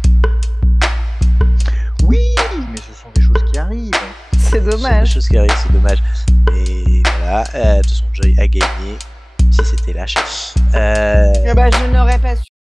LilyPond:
\new DrumStaff \with { instrumentName = "Drums" } \drummode { \time 4/4 \tempo 4 = 77 <hh bd>16 ss16 hh16 bd16 <hc hh>8 <hh bd>16 <bd ss>16 hh8 <hh bd>8 <hc hh>8 hh8 | <hh bd>16 ss16 hh8 <hc hh>8 <hh bd>16 ss16 hh16 bd16 hh16 bd16 <hc hh>16 bd16 hh8 | <hh bd>16 ss16 hh16 bd16 <hc hh>8 hh16 bd16 hh8 <hh bd>8 <hc hh>8 hh8 | <hh bd>16 ss16 hh8 <hc hh>8 <hh bd>16 ss16 hh16 bd16 hh16 bd16 <hc hh>16 bd16 hh8 | }